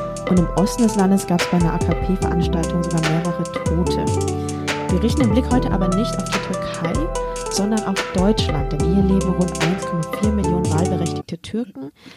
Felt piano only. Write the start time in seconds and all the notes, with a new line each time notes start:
Already playing: B2 E3 G3 E4 G4
2.21 C3 E3 G3 E4 G4
3.85 D3 F#3 A3 F#4 A4
5.49 B2 E3 G3 E4 G4
8.78 C3 E3 G3 E4 G4
10.42 D3 F#3 A3 F#4 A4